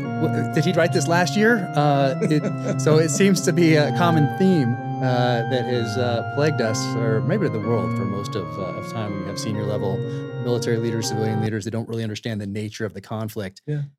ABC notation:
X:1
M:4/4
L:1/16
Q:1/4=63
K:Cphr
V:1 name="Pipe organ"
f8 =e8 | g8 f4 c4 | d6 c2 B6 G2 |]
V:2 name="Pipe organ" clef=bass
B,,2 C,2 D,2 E,2 =E,2 C,2 D,2 C,2 | B,,2 D,2 C,2 B,,2 A,,2 B,,2 C,2 E,2 | B,,2 D, E, F,2 E, D, C, B,, D, C, B,, D, C, =E, |]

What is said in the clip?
w- did he write this last year? Uh, it, so it seems to be a common theme uh, that has uh, plagued us, or maybe the world, for most of, uh, of time when you have senior level military leaders, civilian leaders, they don't really understand the nature of the conflict Yeah.